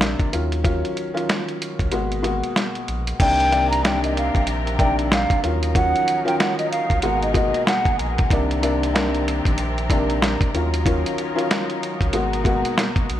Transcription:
Already playing: A#1 C3 D#3 A#3 D4
0.01 snare, closed hi-hat
0.20 kick, closed hi-hat
0.32 D#2 D#3 F#3 C#4 F4, closed hi-hat
0.52 closed hi-hat
0.64 D#3 F#3 C#4 F4, kick, closed hi-hat
0.85 closed hi-hat
0.97 closed hi-hat
1.14 D#3 F#3 C#4 F4, closed hi-hat
1.29 snare, closed hi-hat
1.49 closed hi-hat
1.62 closed hi-hat
1.79 C#2, kick, closed hi-hat
1.92 G#1 B2 G#3 A#3 F#4, closed hi-hat
2.12 closed hi-hat
2.23 B2 G#3 A#3 F#4, closed hi-hat
2.44 closed hi-hat
2.56 snare, closed hi-hat
2.75 closed hi-hat
2.88 A#1, closed hi-hat
3.07 closed hi-hat
3.20 C2 C3 D#3 A#3 C4 D4 G4 A#4 G5, kick, closed hi-hat, crash
3.40 closed hi-hat
3.51 C3 D#3 A#3 D4, closed hi-hat
3.70 A#5, closed hi-hat
3.83 C3 D#3 A#3 D4 G5, snare, closed hi-hat
4.04 D#5, closed hi-hat
4.17 F5, closed hi-hat
4.35 A#1, kick, closed hi-hat
4.47 closed hi-hat
4.67 closed hi-hat
4.78 C3 D#3 A#3 D4 G5, kick, closed hi-hat
4.99 closed hi-hat
5.11 F5, snare, closed hi-hat
5.30 kick, closed hi-hat
5.43 D#2 D#3 F#3 C#4 D#4 F4 A#4, closed hi-hat
5.63 closed hi-hat
5.75 D#3 F3 F#3 C#4 F#5, kick, closed hi-hat
5.96 closed hi-hat
6.08 closed hi-hat
6.25 D#3 F#3 C#4 F4 G5, closed hi-hat
6.40 F#5, snare, closed hi-hat
6.59 D#5, closed hi-hat
6.71 F5, closed hi-hat
6.90 C#2, kick, closed hi-hat
7.02 G#1 B2 G#3 A#3 F#4 G#4 F#5, closed hi-hat
7.23 D#5, closed hi-hat
7.34 B2 G#3 A#3 F#4 D#5, kick, closed hi-hat
7.54 closed hi-hat
7.67 F#5, snare, closed hi-hat
7.85 kick, closed hi-hat
7.99 A#1, closed hi-hat
8.18 kick, closed hi-hat
8.30 C2 C3 D#3 A#3 C4 D4 G4 A#4, kick, closed hi-hat
8.51 closed hi-hat
8.62 C3 D#3 A#3 D4, closed hi-hat
8.83 closed hi-hat
8.94 C3 D#3 A#3 D4, snare, closed hi-hat
9.15 closed hi-hat
9.28 closed hi-hat
9.45 A#1, kick, closed hi-hat
9.58 closed hi-hat
9.78 closed hi-hat
9.90 C3 D#3 A#3 D4, kick, closed hi-hat
10.10 closed hi-hat
10.22 snare, closed hi-hat
10.41 kick, closed hi-hat
10.54 D#2 D#3 F#3 C#4 D#4 F4, closed hi-hat
10.74 closed hi-hat
10.85 D#3 F#3 C#4 F4, kick, closed hi-hat
11.06 closed hi-hat
11.18 closed hi-hat
11.35 D#3 F#3 C#4 F4, closed hi-hat
11.51 snare, closed hi-hat
11.70 closed hi-hat
11.83 closed hi-hat
12.01 C#2, kick, closed hi-hat
12.12 G#1 B2 G#3 A#3 F#4, closed hi-hat
12.33 closed hi-hat
12.44 B2 G#3 A#3 F#4, kick, closed hi-hat
12.65 closed hi-hat
12.78 snare, closed hi-hat
12.96 kick, closed hi-hat
13.09 A#1, closed hi-hat

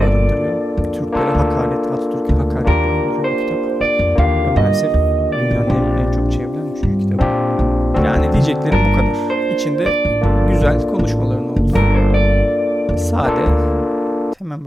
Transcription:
Already playing: G1 A#3 D4 F4 A4
0.00 D5
0.77 F2
1.12 A#3 D4 F4, muted upright bass stroke
1.17 A4
1.35 D2
2.29 D2
2.64 D#2 A#3 D4 F4 G4 A#4
3.24 C5
3.80 D5, muted upright bass stroke
3.99 F2
4.15 D#2 D3 A#3 F4 G4 F5
4.56 G2 D#5
4.94 D#2
5.32 D5
5.51 A1
5.67 A#1 C4 D4 F4 G4
6.83 G2
7.19 A#2 C4 D4 F4 G4
7.59 A#1
7.95 D2 C4 D4 F#4 A4
8.15 D2
8.34 D3
8.70 G1 A#3 D4 F4 A#4 A5
9.30 C5
9.86 D5, muted upright bass stroke
10.05 A1
10.21 G1 A#3 D4 F4 A4
10.61 A#1
10.99 A1
11.56 F#1
11.73 G1 A#3 D4 F4 A4 A#4
11.95 C5
12.14 D5
12.89 F2
13.25 A#3 D4 F4 A4, muted upright bass stroke
13.46 D2

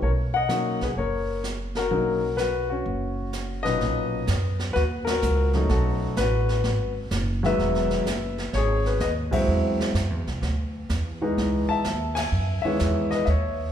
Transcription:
0.02 B1 A#4 C#5, brush sweep
0.34 D#5 F#5
0.49 F#3 A#3 C#4 D#4, snare, hi-hat pedal
0.81 C2 G#4 B4, snare
0.96 F#1 A#4 C#5, brush sweep
1.44 snare, hi-hat pedal
1.75 F#4 A#4, snare
1.91 B1 F#3 A#3 C#4 D#4, brush sweep
2.37 F#4 B4, snare, hi-hat pedal
2.70 C#4 F#4
2.85 F#1, brush sweep
3.33 snare, hi-hat pedal
3.63 A#2 B2 F#3 C#4 D#4 B4 D#5, snare
3.81 B1, brush sweep, snare
4.27 F#2, snare, hi-hat pedal
4.59 snare
4.73 D#2 F#4 B4, brush sweep, snare
5.05 F#4 A#4, snare, ride
5.22 C#2, hi-hat pedal
5.53 F#3 A3 C#4 D#4, snare
5.69 B1 F#4 A4, brush sweep, snare
6.17 A1 F#4 B4, snare, hi-hat pedal
6.49 snare
6.64 G#1, brush sweep, snare
7.11 F#1, snare, hi-hat pedal
7.43 D#3 F#3 G#3 B3 B4 E5, snare
7.58 E1, brush sweep, snare
7.75 snare
7.90 snare
8.06 F#1, snare, hi-hat pedal
8.38 snare
8.53 G#1 C#5, brush sweep, snare
8.57 G#4
8.86 G#4 B4, snare
9.00 D#2 B4 D#5, snare, hi-hat pedal
9.31 F#3 G#3 C4 E4 C5 E5, kick, ride
9.48 E2, brush sweep
9.80 snare
9.94 F#2, snare, hi-hat pedal
10.10 E2
10.27 C2, snare
10.42 D2, brush sweep, snare
10.89 E2, snare, hi-hat pedal
11.21 E3 G#3 B3 D#4
11.37 C#2, brush sweep, snare
11.69 E5 A5, muted upright bass stroke
11.84 D#2, snare, hi-hat pedal
12.15 E5 G#5, snare, ride
12.32 F#2, brush sweep
12.62 E3 G#3 B3 C#5 E5, muted upright bass stroke
12.66 D#3
12.79 E2, snare, hi-hat pedal
13.11 D#5, snare
13.15 B4
13.25 D#2 E5, brush sweep, snare
13.30 C#5

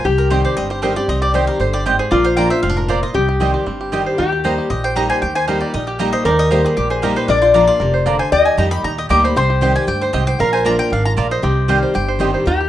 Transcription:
0.04 C2 C3 G4
0.18 A#4
0.30 D#3 G3 C4 G4 C5 D#5 G5
0.45 C5 D5
0.57 G1 G2 C4 D#5
0.70 G4 C5
0.82 D#3 G3 C4 G4 A#4 C5 D#5 G5
0.96 C4 G4 D5
1.08 C2 C3 C4 D#5
1.22 G4 D5
1.33 D#3 G3 C4 G4 C5 D#5 G5
1.47 G4 A#4
1.60 G1 D3 C5
1.73 G4 D5
1.86 G#2 C4 G4 C5 D#5 G5
1.99 G#4 C5
2.11 A#1 A#2 F4 A#4 D5
2.25 C5 F5
2.37 F3 A#3 D4 F4 D5 G5 A#5
2.50 D4 F4 C5 E5
2.63 F1 G#2 C4 F5
2.69 D4
2.77 A#4
2.88 A#2 A#3 F4 C5 D5 A#5
3.03 F4 D#5
3.14 C2 C3 G4
3.29 G4
3.40 D#3 G3 C4 G4 D#5 G5
3.54 G4
3.66 G1 G2 C4
3.81 G4
3.92 D#3 G3 C4 G4 D#5 G5
4.06 C5
4.18 D#2 D#3 D#4 G4
4.32 G4
4.44 G3 A#3 D#4 G4 C5 D#5 A#5
4.58 G4
4.70 A#1 A#2 G4 D#5
4.84 C5 G5
4.96 G3 A#3 D#4 G4 D#5 A#5
5.10 C5 G#5
5.22 D#2 D#3 G4 G5
5.35 C5 G#5
5.47 G3 A#3 D#4 G4 D#5 F5 A#5
5.57 F4 D5
5.61 G4
5.74 A#1 A#2 D#4 D#5
5.87 G4
5.99 G3 A#3 D#4 G4 A#4 D#5 A#5
6.13 C5 D#5
6.25 D#2 D#3 C#4 A#4 D5
6.30 D#4
6.39 G4 D#5
6.50 G3 A#3 D#4 G4 C5 D#5 A#5
6.64 G4 G#4
6.77 A#1 A#2 G4
6.90 G#4 C5
7.02 G3 A#3 D#4 G4 A#4 D#5 A#5
7.16 B4 C5
7.28 A#1 A#2 D4 A#4 D5
7.42 F4 C5
7.54 F3 A#3 D4 F4 D5 A#5
7.67 F4 D5
7.80 F1 C3 A#4
7.94 C5
8.06 D3 A#3 D4 F4 D5 A#5
8.19 C5 G#5
8.32 D#2 D#3 G4 D#5 G5
8.45 G#5
8.57 F2 G3 A#3 D#4 G4 D#5 A#5
8.71 G4 B5
8.84 D#2 A#2 D#4 A#5
8.98 G4 D#5
9.09 D2 G3 A#3 D#4 G4 D#5 A#5 D6
9.24 C5 B5
9.36 C2 C3 C4 C5 C6
9.50 G4
9.61 D#3 G3 C4 G4 C5 D#5 G5
9.76 G4 G#5
9.87 D2 G2 G4 G5
10.01 C5
10.13 C2 G#2 C4 G4 D#5 G5
10.27 C5 G5
10.39 A#1 A#2 A#4 F5
10.53 C5 G#5
10.65 F3 A#3 D4 F4 D5 A#5
10.79 A#4 G5
10.90 G#1 G#2 D4 F5
11.05 F4 A#5
11.17 A#1 A#2 A#3 F4 A#4 D5 A#5
11.31 C5 D#5
11.42 C2 C3 C4 G4
11.68 D#3 G3 C4 G4 D#5 F5 G5
11.83 C5
11.94 G1 G2 G4 G5
12.08 C5
12.19 D#3 G3 C4 G4 D#5 G5
12.34 C5
12.46 D#2 D#3 D#4 G4
12.61 G4

